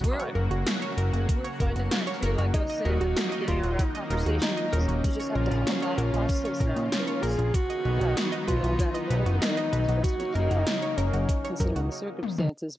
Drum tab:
HH |xx-xxxxxxxxxxxxx|xx-xxxxxxxxxxxxx|xx-xxxxxxxxxxxxx|xx-xxxxxxxxxxxxx|
SD |----o-------o---|----o-------o---|----o-------o---|----o-------o---|
T1 |----------------|----------------|----------------|----------------|
T2 |----------------|----------------|----------------|----------------|
BD |o-------o-o-----|o-----o-o-------|o-------o-o-----|o-----o-o-------|

HH |xxxxxxxxxxxx----|
SD |----o-----------|
T1 |--------------o-|
T2 |---------------o|
BD |o-------o-o-----|